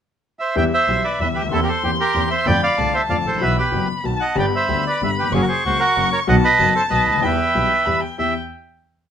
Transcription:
0.39 bandoneon C5 E5
0.55 grand piano E2 E3 G3 B3 G4, double bass E2, violin E5, bandoneon E5 G5
0.74 bandoneon C5 E5
0.88 double bass B1, grand piano B1 B2 E3 G3 B3 G4
1.04 bandoneon B4 D5
1.20 double bass E2, grand piano E2 E3 G3 B3 G4, bandoneon B4 E5
1.34 double bass D2, bandoneon G4 B4
1.42 grand piano C#2 D2
1.49 grand piano D#2 E2 E3 A#3 C4 G4, double bass E2, bandoneon A4, violin C6
1.54 bandoneon E4
1.63 bandoneon G4 A#4
1.68 bandoneon A4 C5
1.83 grand piano E2 E3 A#3 C4 G4, double bass E2, bandoneon G4 C5
2.00 bandoneon G4 A#4
2.14 grand piano E2 E3 A#3 C4 G4, double bass E2
2.30 bandoneon C5 E5
2.46 grand piano F2 D3 F3 A3 C4 F4, double bass F2, bandoneon D5 G5, violin B5
2.63 bandoneon D5 F5
2.78 double bass C2, grand piano C2 C3 D3 A3 C4 F4, violin A5
2.94 bandoneon C5 E5
3.09 grand piano F2 D3 F3 A3 C4 F4, double bass F2, bandoneon D5 F5
3.25 grand piano G#1, double bass A1, bandoneon A4 C5
3.33 grand piano A1 A#1
3.40 double bass B1, grand piano B1 B2 E3 F#3 B3 F#4, bandoneon B4 E5, violin B5
3.57 bandoneon G4 B4
3.72 grand piano F#1 F#2 E3 F#3 B3 F#4, double bass F#1
4.04 grand piano B1 B2 D#3 F#3 B3 F#4, double bass B1, violin A5
4.20 bandoneon D#5 F#5
4.36 grand piano G1 G2 D3 G3 B3 G4, double bass G1, bandoneon D5 G5, violin B5
4.55 bandoneon C5 E5
4.68 grand piano D2 D3 G3 B3 G4, double bass D2
4.87 bandoneon B4 D5
5.02 grand piano G1 G2 D3 G3 B3 G4, double bass G1, bandoneon B4 E5
5.18 bandoneon G4 B4
5.23 grand piano D#2 E2
5.30 double bass F#1, grand piano F2 F#2 C#3 F#3 A#3, violin C#6
5.34 bandoneon C#4 G#4, grand piano F#4
5.41 bandoneon F#4 A#4
5.48 bandoneon G#4 C5
5.65 double bass C#2, grand piano C#2 C#3 F#3 A#3 F#4, bandoneon F#4 C5
5.79 bandoneon F#4 A#4
5.96 double bass F#1, grand piano F#2 C#3 F#3 A#3 F#4
6.12 bandoneon A#4 C#5
6.27 grand piano B1 B2 D#3 F#3 B3 F#4, double bass B1, bandoneon D#5 F#5, violin A5
6.44 bandoneon B4 D#5
6.59 grand piano F#1 F#2 D#3 F#3 B3 F#4, double bass F#1
6.75 bandoneon A4 C5
6.90 grand piano B1 B2 D#3 F#3 B3 F#4, double bass B1, bandoneon B4 D#5
7.07 grand piano C#2, double bass D2
7.14 grand piano D2
7.18 grand piano D#2 E2 E3 G3
7.22 double bass E2, grand piano B3 G4, bandoneon B4 E5, violin G5
7.55 double bass B1, grand piano B1 B2 E3 G3 B3 G4
7.85 grand piano E2 E3 G3 B3 G4, double bass E2, violin B5
8.01 violin G5
8.18 grand piano E2 B3 E4 G4, double bass E2, bandoneon E5, violin G5

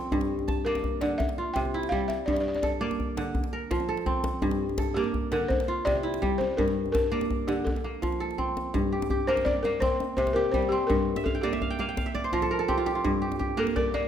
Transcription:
Already playing: kora F3 C4 A4 A#4
0.12 kora G2, djembe bass
0.21 djembe slap
0.39 djembe tone
0.48 kora A5, djembe slap, djembe bass
0.58 djembe slap
0.65 kora A#3 D5, balafon A#4
0.75 djembe slap, djembe tone
0.84 djembe slap, djembe bass
1.01 kora D3, balafon D5, djembe slap
1.11 djembe slap
1.18 balafon E5, djembe tone, djembe bass
1.29 djembe slap
1.38 kora F4
1.54 kora C3, balafon G5, djembe slap, djembe bass
1.65 djembe slap, djembe tone
1.74 kora E4
1.83 djembe slap
1.89 kora G3, balafon F5, djembe slap, djembe bass
2.01 djembe slap
2.08 balafon E5, djembe slap
2.26 kora G2, balafon D5, djembe bass
2.33 balafon D5, djembe slap
2.40 balafon D5
2.48 balafon D5
2.55 balafon D5, djembe tone
2.62 kora A4, balafon D5, djembe slap, djembe bass
2.72 djembe slap
2.81 kora A#3 D5
2.91 djembe slap, djembe tone
3.00 djembe slap, djembe bass
3.17 kora D3, djembe slap
3.26 djembe slap
3.35 djembe tone, djembe bass
3.44 djembe slap
3.53 kora A#4
3.71 kora F3, djembe slap, djembe bass
3.80 djembe slap, djembe tone
3.89 kora A4
3.97 djembe slap
4.06 kora C4, djembe slap, djembe bass
4.15 djembe slap
4.24 djembe slap, djembe tone
4.42 kora G2, djembe bass
4.51 djembe slap
4.69 djembe tone
4.78 kora A4, djembe slap, djembe bass
4.87 djembe slap
4.94 kora A#3 D5, balafon G4
5.04 djembe tone
5.14 djembe slap, djembe bass
5.32 kora D3, balafon A#4, djembe slap
5.41 djembe slap
5.48 balafon C5, djembe tone, djembe bass
5.60 djembe slap
5.68 kora F4
5.85 kora C3, balafon D5, djembe slap, djembe bass
5.96 djembe slap, djembe tone
6.03 kora E4
6.14 djembe slap
6.22 kora G3, djembe slap, djembe bass
6.32 djembe slap
6.38 balafon C5, djembe tone
6.57 kora G2, balafon A#4, djembe bass
6.68 djembe slap
6.85 djembe tone
6.92 balafon A#4, kora A5, djembe slap, djembe bass
7.12 kora A#3 D5, djembe slap
7.21 djembe slap, djembe tone
7.30 djembe slap, djembe bass
7.40 djembe slap
7.47 kora D3, balafon G4, djembe slap
7.65 balafon A4, djembe tone, djembe bass
7.76 djembe slap
7.84 kora A#3
7.94 djembe slap
8.02 kora F3, djembe slap, djembe bass
8.12 djembe tone
8.20 kora A4
8.31 djembe slap
8.38 kora C4, djembe bass
8.57 djembe slap, djembe tone
8.66 djembe slap
8.74 kora G2, djembe slap, djembe tone, djembe bass
8.84 djembe slap
8.92 kora G4
9.02 djembe slap, djembe tone
9.10 kora G4, djembe bass
9.27 kora A#3 A#4, balafon C5
9.37 djembe slap, djembe tone
9.45 balafon D5, kora D5, djembe bass
9.63 kora A#3, balafon A#4, djembe tone
9.74 djembe slap
9.80 kora C4, balafon C5, djembe slap, djembe bass
10.00 djembe tone
10.09 djembe slap
10.17 kora C3, balafon C5, djembe bass
10.27 djembe slap, djembe tone
10.33 kora G4, balafon A#4
10.45 djembe slap
10.52 kora G3, balafon C5, djembe bass
10.62 djembe tone
10.69 kora C4, balafon G4
10.81 djembe slap
10.87 kora G2, balafon A#4, djembe slap, djembe tone, djembe bass
10.99 djembe slap
11.16 kora E5, djembe slap, djembe tone
11.24 balafon A4, kora F5, djembe bass
11.35 kora G5
11.41 kora A#3 D5, balafon G4
11.53 kora E5, djembe slap, djembe tone
11.62 kora F5, djembe bass
11.70 kora G5
11.79 kora A#3 F5, djembe tone
11.89 kora G5
11.97 kora F5, djembe slap, djembe bass
12.06 kora E5
12.15 kora D5, djembe tone
12.24 kora C5
12.33 kora F3 A#4, djembe bass
12.42 kora A4, djembe slap, djembe tone
12.51 kora A#4
12.59 kora A4
12.68 kora C4 G4, djembe bass
12.78 kora F4, djembe tone
12.86 kora G4, djembe slap
12.95 kora F4, djembe slap
13.04 kora G2, djembe slap, djembe tone, djembe bass
13.14 djembe slap
13.22 kora G4
13.32 djembe slap, djembe tone
13.39 kora G4, djembe bass
13.57 kora A#3 A#4, balafon A4
13.67 djembe slap, djembe tone
13.76 balafon A#4, kora D5, djembe bass
13.94 kora A#3, balafon D5, djembe tone
14.03 djembe slap

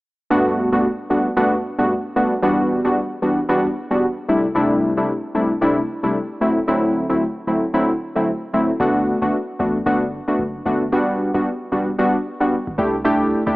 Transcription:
0.30 synth keys G2 A3 B3 D4 F#4
0.72 synth keys G2 A3 B3 D4 F#4
1.10 synth keys G2 A3 B3 D4 F#4
1.36 synth keys G2 A3 B3 D4 F#4
1.78 synth keys G2 A3 B3 D4 F#4
2.16 synth keys G2 A3 B3 D4 F#4
2.42 synth keys E2 G3 B3 D4 F#4
2.84 synth keys E2 G3 B3 D4 F#4
3.22 synth keys E2 G3 B3 D4 F#4
3.49 synth keys E2 G3 B3 D4 F#4
3.91 synth keys E2 G3 B3 D4 F#4
4.28 synth keys C3 G3 A3 D4 E4
4.55 synth keys C3 G3 A3 D4 E4
4.97 synth keys C3 G3 A3 D4 E4
5.35 synth keys C3 G3 A3 D4 E4
5.61 synth keys C3 G3 A3 D4 E4
6.03 synth keys C3 G3 A3 D4 E4
6.41 synth keys D2 F#3 A3 C4 E4
6.67 synth keys D2 F#3 A3 C4 E4
7.09 synth keys D2 F#3 A3 C4 E4
7.47 synth keys D2 F#3 A3 C4 E4
7.74 synth keys D2 F#3 A3 C4 E4
8.15 synth keys D2 F#3 A3 C4 E4
8.53 synth keys D2 F#3 A3 C4 E4
8.80 808-style bass G1, synth keys A3 B3 D4 F#4
9.22 808-style bass F#1, synth keys A3 B3 D4 F#4
9.59 808-style bass A1, synth keys A3 B3 D4 F#4
9.86 808-style bass G1, synth keys A3 B3 D4 F#4
10.28 synth keys A3 B3 D4 F#4
10.39 808-style bass F#1
10.66 808-style bass G1, synth keys A3 B3 D4 F#4
10.92 808-style bass E1, synth keys G3 B3 D4 F#4
11.34 808-style bass D1, synth keys G3 B3 D4 F#4
11.72 808-style bass E1, synth keys G3 B3 D4 F#4
11.98 synth keys G3 B3 D4 F#4
12.40 synth keys G3 B3 D4 F#4
12.67 808-style bass G1
12.78 808-style bass C2, synth keys A3 D4 E4 G4
13.04 synth keys A3 D4 E4 G4
13.46 808-style bass C2, synth keys A3 D4 E4 G4

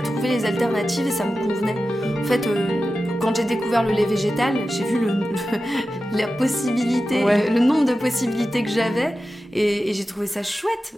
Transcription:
0.04 marimba A3 D4, clean electric guitar A#4
0.17 marimba C4, clean electric guitar G4
0.30 clean electric guitar D5
0.43 marimba F3 G4, clean electric guitar F5
0.56 marimba A3 A#4, clean electric guitar A#4
0.70 clean electric guitar G4, marimba A4
0.83 marimba F3, clean electric guitar F5
0.96 marimba A#4, clean electric guitar A#4
1.10 marimba A4, clean electric guitar A4
1.23 marimba A#3, clean electric guitar F5
1.36 marimba A3 G4, clean electric guitar A4
1.50 marimba A4, clean electric guitar A#4
1.63 marimba C3, clean electric guitar A4
1.76 marimba G3 A#4, clean electric guitar A#4
1.89 clean electric guitar G4, marimba A4
2.02 marimba D3, clean electric guitar D5
2.16 marimba A3 D4, clean electric guitar A#4
2.30 marimba C4, clean electric guitar G4
2.43 clean electric guitar D5
2.56 marimba F3 G4, clean electric guitar F5
2.69 marimba A3 A#4, clean electric guitar A#4
2.82 clean electric guitar G4, marimba A4
2.95 marimba F3, clean electric guitar F5
3.09 clean electric guitar A#4, marimba A#4
3.22 clean electric guitar A4, marimba A4
3.35 marimba A#3, clean electric guitar F5
3.49 marimba A3 G4, clean electric guitar A4
3.62 marimba A4, clean electric guitar A#4
3.76 marimba C3, clean electric guitar A4
3.89 marimba G3 A#4, clean electric guitar A#4
4.02 clean electric guitar G4, marimba A4
4.15 marimba D3, clean electric guitar D5
4.28 marimba A3 D4, clean electric guitar A#4
4.42 marimba C4, clean electric guitar G4
4.55 clean electric guitar D5
4.68 marimba F3 G4, clean electric guitar F5
4.81 marimba A3 A#4, clean electric guitar A#4
4.95 clean electric guitar G4, marimba A4
5.08 marimba F3, clean electric guitar F5
5.21 marimba A#4, clean electric guitar A#4
5.34 clean electric guitar A4, marimba A4
5.48 marimba A#3, clean electric guitar F5
5.61 clean electric guitar A4
5.74 marimba A4, clean electric guitar A#4
5.88 marimba C3, clean electric guitar A4
6.01 marimba G3 A#4, clean electric guitar A#4
6.14 clean electric guitar G4, marimba A4
6.27 marimba D3, clean electric guitar D5
6.41 marimba A3 D4, clean electric guitar A#4
6.54 marimba C4, clean electric guitar G4
6.68 clean electric guitar D5
6.80 marimba F3 G4, clean electric guitar F5
6.94 marimba A3 A#4, clean electric guitar A#4
7.06 clean electric guitar G4, marimba A4
7.21 marimba F3, clean electric guitar F5
7.34 clean electric guitar A#4, marimba A#4
7.47 clean electric guitar A4, marimba A4
7.60 marimba A#3, clean electric guitar F5
7.74 clean electric guitar A4
7.87 marimba A4, clean electric guitar A#4
8.00 marimba C3, clean electric guitar A4
8.13 marimba G3 A#4, clean electric guitar A#4
8.27 clean electric guitar G4, marimba A4
8.40 marimba D3, clean electric guitar D5
8.53 marimba A3 D4, clean electric guitar A#4
8.67 marimba C4, clean electric guitar G4
8.80 marimba F3 F4, clean electric guitar A#4

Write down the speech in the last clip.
trouver les alternatives et ça me convenait. Mm. En fait, euh, quand j'ai découvert le lait végétal, j'ai vu le, le- la possibilité, Ouais. le, le nombre de possibilités que j'avais et, et j'ai trouvé ça chouette.